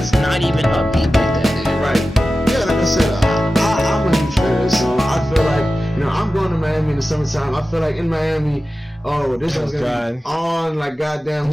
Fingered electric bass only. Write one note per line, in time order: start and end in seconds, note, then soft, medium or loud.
0.14 0.56 C#2 loud
0.64 0.89 E1 loud
0.93 1.11 D#1 medium
1.14 1.57 E1 loud
1.65 2.08 F#1 loud
2.16 2.61 E1 loud
2.69 2.96 G1 medium
3.00 3.19 G#1 medium
3.22 3.70 A1 loud
3.78 4.28 C#2 loud
4.37 4.89 B1 loud
4.99 5.31 C#2 loud
5.36 9.97 A1 loud